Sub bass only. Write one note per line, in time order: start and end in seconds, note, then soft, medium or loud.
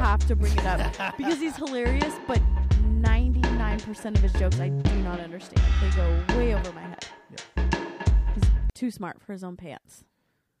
0.00 0.59 C#2 loud
0.58 0.88 G#1 medium
1.85 1.98 B1 medium
2.36 2.67 C2 medium
2.72 3.45 C#2 loud
3.43 3.74 G#1 loud
4.35 4.52 C#2 medium
4.50 4.81 C#3 loud
5.57 6.19 C#2 loud
6.30 6.60 G#1 loud
7.56 7.69 B1 medium
8.07 8.38 F1 medium
8.43 8.70 F#1 loud